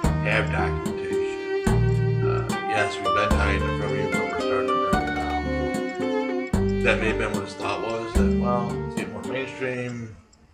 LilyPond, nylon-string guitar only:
\new Staff \with { instrumentName = "Nylon-string guitar" } { \time 3/4 \key g \minor \tempo 4 = 111 ees4 <ees' f' g'>4 <ees' f' g'>4 | ees4 <ees' f' g'>4 <ees' f' g'>4 | d4 <c' d' g'>4 <c' d' g'>4 | d4 <c' d' fis'>4 <c' d' fis'>4 |
g4 <g' a' bes'>4 <g' a' bes'>4 | g4 <g' a' bes'>4 <g' a' bes'>4 | }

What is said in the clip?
have documentation. Uh, yes, we've been hiding it from you, but we're starting to bring it out. Well, that may have been what his thought was. That well, let's get more mainstream.